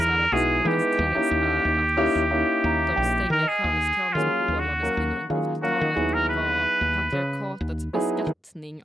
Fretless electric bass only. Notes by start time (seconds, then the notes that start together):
0.00 E2
0.32 B1
0.65 E3
0.99 D#2
1.17 muted fretless electric bass stroke
1.31 D#2
1.65 D#2
2.15 D#2
2.64 D#2
2.97 A#1
3.30 D#3
3.64 D#2
4.15 D#3
4.48 D#2
4.97 D#2
5.30 D#3
5.81 D#3
5.97 D#2
6.81 D#2
7.12 C#3
7.61 D#2
8.27 D#3